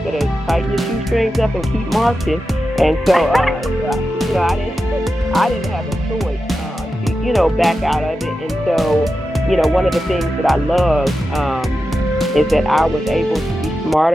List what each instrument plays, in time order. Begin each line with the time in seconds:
Already playing: string machine C3 E3 A3 E4, analog synth lead A4
0.21 upright bass C2, string machine E3 G3, analog synth lead G4, kick, closed hi-hat
0.49 upright bass C2, analog synth lead G4, kick, closed hi-hat
0.64 upright bass C2
0.78 snare, closed hi-hat
0.92 upright bass C2
1.07 upright bass C2, closed hi-hat
1.35 upright bass C2, kick, closed hi-hat
1.64 upright bass C2, kick, closed hi-hat
1.92 upright bass C2, snare, closed hi-hat
2.07 mid tom
2.21 upright bass C2, closed hi-hat
2.49 upright bass F1, string machine C3 A3 F4, analog synth lead C5, kick, closed hi-hat
2.78 upright bass F1, kick, closed hi-hat
2.92 upright bass F1
3.06 snare, closed hi-hat
3.21 upright bass F1
3.35 upright bass F1, closed hi-hat
3.63 upright bass F1, analog synth lead A4, closed hi-hat
3.92 upright bass F1, closed hi-hat
4.21 upright bass F1, snare, closed hi-hat
4.35 mid tom
4.49 upright bass F1, closed hi-hat
4.78 upright bass D2, string machine D3 F3, analog synth lead A4, kick, closed hi-hat
5.07 upright bass D2, analog synth lead C5, kick, closed hi-hat
5.21 upright bass D2
5.35 snare, closed hi-hat
5.49 upright bass D2
5.64 upright bass D2, closed hi-hat, mid tom
5.92 upright bass D2, kick, closed hi-hat
6.21 upright bass D2, kick, closed hi-hat
6.49 upright bass D2, snare, closed hi-hat
6.78 upright bass D2, closed hi-hat
6.93 mid tom
7.06 upright bass A1, string machine C3 E3 E4, analog synth lead A4, kick, closed hi-hat
7.35 upright bass A1, kick, closed hi-hat
7.49 upright bass A1
7.64 snare, closed hi-hat
7.78 upright bass A1
7.92 upright bass A1, closed hi-hat
8.21 upright bass A1, analog synth lead C5, closed hi-hat
8.49 upright bass A1, analog synth lead D5, closed hi-hat
8.78 upright bass A1, snare, closed hi-hat
8.93 mid tom
9.06 upright bass A1, analog synth lead E5, closed hi-hat
9.35 upright bass C2, string machine G3, kick, closed hi-hat
9.64 upright bass C2, kick, closed hi-hat
9.78 upright bass C2
9.92 snare, closed hi-hat
10.06 upright bass C2
10.21 upright bass C2, closed hi-hat
10.49 upright bass C2, kick, closed hi-hat
10.78 upright bass C2, kick, closed hi-hat
11.06 upright bass C2, snare, closed hi-hat
11.21 mid tom
11.35 upright bass C2, closed hi-hat
11.63 upright bass F1, string machine A3 F4, analog synth lead C5, kick, closed hi-hat
11.93 upright bass F1, kick, closed hi-hat
12.07 upright bass F1
12.21 snare, closed hi-hat
12.35 upright bass F1
12.50 upright bass F1, closed hi-hat
12.78 upright bass F1, analog synth lead A4, closed hi-hat
13.06 upright bass F1, analog synth lead A4, closed hi-hat
13.35 upright bass F1, analog synth lead G4, snare, closed hi-hat
13.50 mid tom
13.63 upright bass F1, analog synth lead A4, closed hi-hat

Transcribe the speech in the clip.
better tighten your shoestrings up and keep marching. And so, uh, so I, you know, I didn't I didn't have a choice uh, to you know back out of it, and so you know one of the things that I love. Um, is that I was able to be smart